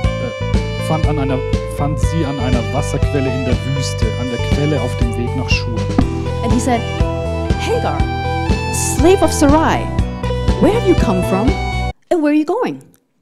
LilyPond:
<<
  \new Staff \with { instrumentName = "Violin" } { \time 4/4 \key e \minor \tempo 4 = 121 d''4 d''4 a'4. r8 | d''2 e''4 d''4 | d''2. r4 | r8 b'4 d''8 e''4 g''4 |
g''4 a''4 g''4 r4 | r8 b'4 d''8 e''4 fis''4 | }
  \new Staff \with { instrumentName = "Clean electric guitar" } { \time 4/4 \key e \minor c''8. b'16 a'8 c''8 a'8 b'8 c''8 c''8 | b'8. a'16 g'8 b'8 g'8 a'8 b'8 b'8 | b'8. a'16 g'8 b'8 g'8 a'8 b'8 b'8 | g'8 b'8 a'8 g'8 b'8 a'8 g'8 e'8 |
g'8 b'8 a'8 g'8 b'8 a'8 g'8 e'8 | fis'8 b'8 a'8 g'8 b'8 a'8 g'8 fis'8 | }
  \new Staff \with { instrumentName = "Clean electric guitar" } { \time 4/4 \key e \minor r1 | r1 | r1 | <e b e' g' b'>8 <e' g' b'>8 <e b e' g' b'>8 <e' g' b'>8 <b e' g' b'>8 <e' g' b'>8 <e b e' g' b'>8 <e' g' b'>8 |
<e b e' g' b'>8 <e' g' b'>8 <e b e' g' b'>8 <e' g' b'>8 <b e' g' b'>8 <e' g' b'>8 <e b e' g' b'>8 <b d' fis' b'>8 | <b, fis b d' fis' b'>8 <b d' fis' b'>8 <b, fis b d' fis' b'>8 <b d' fis' b'>8 <b d' fis' b'>8 <b d' fis' b'>8 <b, fis b d' fis' b'>8 <b d' fis' b'>8 | }
  \new Staff \with { instrumentName = "Picked electric bass" } { \clef bass \time 4/4 \key e \minor a,,8 r16 a,,16 a,,8 a,,8 a,,8 g,,8 a,,8 a,,8 | g,,8 r16 g,,16 g,,8 g,,8 g,,8 fis,,8 g,,8 g,,8 | g,,8 r16 g,,16 g,,8 g,,8 g,,8 fis,,8 g,,8 g,,8 | e,,8 e,,8 e,,8 e,,8 e,,8 e,8 e,,8 e,,8 |
e,,8 e,,8 e,,8 e,,8 e,,8 e,8 e,,8 b,,8~ | b,,8 b,,8 b,,8 b,,8 b,,8 b,8 b,,8 b,,8 | }
  \new DrumStaff \with { instrumentName = "Drums" } \drummode { \time 4/4 <hh bd>4 <hh bd sn>4 <hh bd>4 <hh bd sn>4 | <hh bd>4 <hh bd sn>4 <hh bd>4 <hh bd sn>4 | <hh bd>8 hho8 <hh bd sn>8 hho8 <hh bd>8 hho8 <bd sn>8 sn16 sn16 | <cymc bd>8 hho8 <hh bd sn>8 hho8 <hh bd>8 hho8 <hh bd sn>8 hho8 |
<hh bd>8 hho8 <hh bd sn>8 hho8 <hh bd>8 hho8 <hh bd sn>8 hho8 | <hh bd>8 hho8 <hh bd sn>8 hho8 <hh bd>8 hho8 <hh bd sn>8 hho8 | }
>>